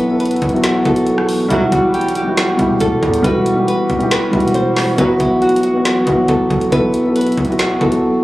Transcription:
Already playing: B1 E3 F#3 B3 E4 F#4 A4 B4 F#5
0.07 B3 E4
0.11 A4
0.20 B4, closed hi-hat
0.25 closed hi-hat
0.31 closed hi-hat
0.36 closed hi-hat
0.42 B1, kick, closed hi-hat
0.49 B3 E4, closed hi-hat
0.55 F#4, closed hi-hat
0.64 snare, closed hi-hat
0.83 B1 B3 E4 A4, kick, closed hi-hat
0.87 F#4
0.96 closed hi-hat
1.07 closed hi-hat
1.18 cross-stick
1.29 open hi-hat
1.48 E1 B1 G2 E3 F#3 G3 E4, kick, closed hi-hat
1.53 F#4
1.72 B1 F#4, kick, closed hi-hat
1.94 G4, closed hi-hat
2.01 closed hi-hat
2.08 closed hi-hat
2.15 G4, closed hi-hat
2.24 G3 E4
2.29 F#4
2.37 snare, closed hi-hat
2.57 E1 G3 E4, kick, closed hi-hat
2.61 G4
2.80 E1 A4, kick, closed hi-hat
3.03 E2, kick, closed hi-hat
3.14 closed hi-hat
3.22 E1 G3 E4 B4, kick, closed hi-hat
3.27 F#4
3.46 closed hi-hat
3.55 G3 E4
3.59 G4
3.68 B4, closed hi-hat
3.90 E1, kick, closed hi-hat
3.98 G3 E4, closed hi-hat
4.03 G4
4.11 B4, snare, closed hi-hat
4.31 E1 G3 E4, kick, closed hi-hat
4.35 F#4
4.40 closed hi-hat
4.48 closed hi-hat
4.54 C5, closed hi-hat
4.76 C5, snare, open hi-hat
4.96 B1 B2 F#3 B3 E4 F#4 B4, kick, closed hi-hat
5.00 F#4
5.20 B1 E4, kick, closed hi-hat
5.42 F#4, closed hi-hat
5.49 closed hi-hat
5.56 closed hi-hat
5.63 F#4, closed hi-hat
5.72 B3 E4
5.77 F#4
5.85 snare, closed hi-hat
6.05 B1 B3 E4, kick, closed hi-hat
6.09 F#4
6.28 B1 A4, kick, closed hi-hat
6.50 B1, kick, closed hi-hat
6.61 closed hi-hat
6.70 B1 B3 E4 B4, kick, closed hi-hat
6.75 A4
6.94 closed hi-hat
7.03 B3 E4
7.07 A4
7.16 B4, closed hi-hat
7.21 closed hi-hat
7.27 closed hi-hat
7.32 closed hi-hat
7.37 B1, kick, closed hi-hat
7.45 B3 E4, closed hi-hat
7.50 F#4, closed hi-hat
7.59 snare, closed hi-hat
7.79 B1 B3 E4 A4, kick, closed hi-hat
7.83 F#4
7.92 closed hi-hat

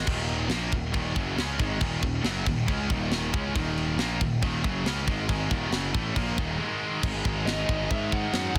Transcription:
0.07 D#1 D#2 A#2 D#3, kick, crash
0.29 crash
0.49 A#1 A#2 F3 A#3, snare, crash
0.72 D#1 D#2 A#2, kick, crash
0.94 D#1 D#2 A#2 D#3, kick, crash
1.15 F#1 F#2 C#3 F#3, kick, crash
1.36 C#2 C#3 G#3 C#4, snare, crash
1.58 G#1 G#2 D#3 G#3, kick, crash
1.80 D#1 D#2 A#2 D#3, kick, crash
2.02 D#1 D#2 A#2, kick, crash
2.24 F#1 F#2 C#3 F#3, snare, crash
2.46 D#1 D#2 A#2, kick, crash
2.66 C#2 C#3 G#3 C#4, kick, crash
2.88 D#1 D#2 A#2 D#3, kick, crash
3.11 snare, crash
3.32 C#2 C#3 G#3 C#4, kick
3.54 D#1 D#2 A#2 D#3, kick, crash
3.77 crash
3.97 A#1 A#2 F3 A#3, snare, crash
4.21 D#1 D#2 A#2, kick, crash
4.42 D#1 D#2 A#2 D#3, kick, crash
4.63 F#1 F#2 C#3 F#3, kick, crash
4.84 C#2 C#3 G#3 C#4, snare, crash
5.06 G#1 G#2 D#3 G#3, kick, crash
5.28 G#1 G#2 D#3 G#3, kick, crash
5.50 D#1 D#2 A#2 D#3, kick, crash
5.70 F#1 F#2 C#3 F#3, snare, crash
5.93 A1 A2 E3 A3, kick, crash
6.15 A#1 A#2 F3 A#3, kick, crash
6.37 D#1 D#2 A#2 D#3, kick
6.59 G#2 D#3 G#3
7.02 G#1 G#2 D#3 G#3 B3 D#4, kick, crash
7.25 G#1, kick
7.45 G#1 D#5, snare, crash
7.67 G#1 G#2 D#3 G#3 B3 D#4, kick
7.90 G#2 E5, kick, crash
8.12 F#5, kick
8.33 F#2, snare, crash
8.55 C#2 G#3, kick

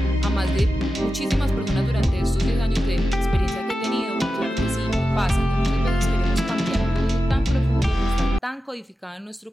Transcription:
Already playing: C2 G3 C4 D#4 G4 D#5 C6
0.23 snare, closed hi-hat
0.45 snare
0.59 kick, closed hi-hat
0.81 snare
0.93 G1 G3 C4 D#4, closed hi-hat
0.98 G4
1.29 G1 G3 C4 D#4, snare, closed hi-hat
1.34 G4
1.67 C2, snare, closed hi-hat
1.99 A3 C4
2.03 F1 E4 A4 E6, kick, closed hi-hat
2.08 G4
2.40 snare, closed hi-hat
2.75 snare, closed hi-hat
2.98 snare
3.12 G4, closed hi-hat
3.33 kick
3.48 closed hi-hat
3.70 A4
3.83 A3 C4 E4, closed hi-hat
3.87 G4
4.19 A3 C4 E4 B4, snare, closed hi-hat
4.23 G4
4.42 C5
4.57 A1, snare, closed hi-hat
4.89 A3 C4 A4, closed hi-hat
4.93 F1 E5
4.98 G4
5.29 G4, kick, closed hi-hat
5.65 snare, closed hi-hat
5.87 F4
6.01 snare, closed hi-hat
6.24 snare
6.37 E4, snare, closed hi-hat
6.48 snare, closed hi-hat
6.58 snare, closed hi-hat
6.66 A3, snare, closed hi-hat
6.72 F1 C4 E4, snare, closed hi-hat
6.79 A4
6.96 snare
7.09 closed hi-hat
7.31 kick
7.46 C2, snare, closed hi-hat
7.66 A3 C4 E4
7.70 A4
7.79 E1 G3 B3 B4 G5 E6, kick, closed hi-hat, crash
7.84 G4
8.18 snare, closed hi-hat

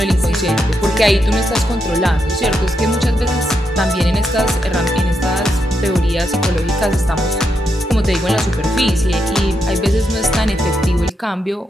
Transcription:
Already playing: E4 G4 A4 B4 A5
0.00 cabasa
0.10 A1, kick, closed hi-hat, cabasa
0.24 kick, closed hi-hat, cabasa
0.34 finger snap, clap, open hi-hat
0.48 A2 A3 E4 A4 C#5 G5, closed hi-hat, cabasa
0.58 G5, kick, clap, closed hi-hat, cabasa
0.65 C#5
0.73 finger snap, closed hi-hat, cabasa
0.83 A1 A3 E4 A4 C#5 A5, open hi-hat
0.97 finger snap, closed hi-hat, cabasa
1.08 kick, closed hi-hat, cabasa
1.21 A1, cabasa
1.32 A3 E4 A4 C#5 G5, open hi-hat
1.46 closed hi-hat, cabasa
1.56 A1, kick, clap, closed hi-hat, cabasa
1.70 closed hi-hat, cabasa
1.81 G1, open hi-hat
1.95 closed hi-hat, cabasa
2.05 D2 D4, kick, closed hi-hat, cabasa
2.15 B4
2.19 closed hi-hat, cabasa
2.30 open hi-hat
2.43 D1 D3 D4 A4 B4 F#5, closed hi-hat, cabasa
2.54 kick, clap, closed hi-hat, cabasa
2.68 finger snap, closed hi-hat, cabasa
2.78 D2 D3 D4 A4 B4 A5, open hi-hat
2.92 closed hi-hat, cabasa
3.03 kick, closed hi-hat, cabasa
3.17 D2, cabasa
3.27 D3 D4 A4 B4 F#5, open hi-hat
3.41 closed hi-hat, cabasa
3.51 A1, kick, clap, closed hi-hat, cabasa
3.65 closed hi-hat, cabasa
3.76 B1 E5, open hi-hat
3.90 closed hi-hat, cabasa
4.00 B1, kick, closed hi-hat, cabasa
4.14 kick, closed hi-hat, cabasa
4.24 finger snap, clap, open hi-hat
4.38 F#1 B2 D4 A4 B4 F#5, closed hi-hat, cabasa
4.49 kick, clap, closed hi-hat, cabasa
4.63 finger snap, closed hi-hat, cabasa
4.73 B1 B2 D4 A4 B4 A5, open hi-hat
4.87 A5, finger snap, closed hi-hat, cabasa
4.98 kick, closed hi-hat, cabasa
5.12 B1, cabasa
5.22 B2 D4 A4 B4 F#5, open hi-hat
5.36 closed hi-hat, cabasa
5.46 F#1, kick, clap, closed hi-hat, cabasa
5.60 closed hi-hat, cabasa
5.71 B1, open hi-hat
5.85 closed hi-hat, cabasa
5.95 G1, kick, closed hi-hat, cabasa
6.09 closed hi-hat, cabasa
6.20 open hi-hat
6.34 G2 G3 D4 G4 B4 F#5, closed hi-hat, cabasa
6.44 kick, clap, closed hi-hat, cabasa
6.58 finger snap, closed hi-hat, cabasa
6.69 G1 G3 D4 G4 B4 G5, open hi-hat
6.82 closed hi-hat, cabasa
6.93 kick, closed hi-hat, cabasa
7.07 G1, cabasa
7.17 G3 D4 G4 B4 F#5, open hi-hat
7.31 closed hi-hat, cabasa
7.41 D1, kick, clap, closed hi-hat, cabasa
7.56 closed hi-hat, cabasa
7.66 A1 E4, open hi-hat
7.80 closed hi-hat, cabasa
7.91 A1 A4, kick, closed hi-hat, cabasa
8.04 kick, open hi-hat, cabasa
8.15 finger snap, clap, open hi-hat
8.29 A2 A3 E4 A4 C#5 G5, closed hi-hat, cabasa
8.39 C#5, kick, clap, closed hi-hat, cabasa
8.53 finger snap, closed hi-hat, cabasa
8.64 A1 A3 E4 A4 C#5 G5 A5, open hi-hat
8.78 finger snap, closed hi-hat, cabasa
8.88 kick, closed hi-hat, cabasa
9.02 A1, closed hi-hat, cabasa
9.13 A3 E4 A4 C#5 G5, open hi-hat
9.26 closed hi-hat, cabasa
9.36 E1, kick, clap, closed hi-hat, cabasa
9.51 closed hi-hat, cabasa
9.61 A1, open hi-hat
9.75 closed hi-hat, cabasa
9.86 D2 D4 B4 B5, kick, closed hi-hat, crash, cabasa
9.99 closed hi-hat, cabasa
10.10 open hi-hat
10.20 D1 D3 D4 A4 B4 F#5 A5, closed hi-hat
10.24 cabasa
10.34 kick, clap, closed hi-hat, cabasa
10.48 finger snap, closed hi-hat, cabasa
10.53 B4
10.59 D2 D3 D4 A4 B4 A5, open hi-hat
10.73 closed hi-hat, cabasa
10.83 kick, closed hi-hat, cabasa
10.97 D2, cabasa

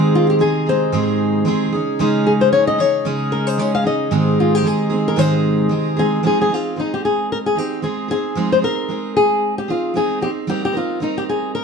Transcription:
Already playing: G#2 C3 D#3 G#3 C4 D#4 G#4
0.15 F4
0.30 G4
0.39 G#3 C4 D#4 G#4
0.66 G#3 C4 D#4 G#4 C5
0.92 G#2 D#3 G#3 C4 D#4 G#4
1.45 G#3 C4 D#4 G#4
1.72 C#3 C#4 D#4 G#4
1.99 C#3 G#3 C#4 D#4 G#4
2.27 G#4
2.41 C5
2.52 G#3 C#4 D#4 G#4 C#5
2.67 D#5
2.78 C#4 D#4 G#4 C#5
3.05 C#3 G#3 C#4 D#4 G#4
3.32 A#4
3.47 C5
3.58 G#3 C#4 D#4 G#4 C#5
3.75 F5
3.84 C#4 D#4 G#4 D#5
4.10 G#2 C3 D#3 G#3 C4 D#4 G#4
4.40 F4
4.55 G4
4.63 G#3 C4 D#4 G#4
4.90 G#3 C4 D#4 G#4
5.08 A#4
5.16 G#2 D#3 G#3 C4 D#4 G#4 C5
5.69 G#3 C4 D#4 G#4
5.97 G#3 C4 D#4 G#4
6.23 F3 G#3 C4 D#4 G#4
6.41 G#4
6.49 C4 D#4 G#4
6.54 F4
6.76 G#3 C4 D#4 G#4
6.94 G4
7.05 G#4
7.32 A#4
7.46 G#4
7.55 C4 D#4 G4 G#4
7.82 G#3 C4 D#4 G#4
8.08 C4 D#4 G#4
8.35 F3 G#3 C4 D#4 G#4
8.52 C5
8.62 C4 D#4 G#4 A#4
8.88 G#3 C4 D#4 G#4
9.17 G#4
9.58 G4
9.68 C4 D#4 F4 G#4
9.94 G#3 C4 D#4 G#4
10.21 C4 D#4 G4 G#4
10.47 G3 C4 D#4 G4 A#4
10.65 G4
10.73 C4 D#4 F4 A#4
11.00 G3 C4 D#4 A#4
11.18 G4
11.29 G#4
11.55 A#4

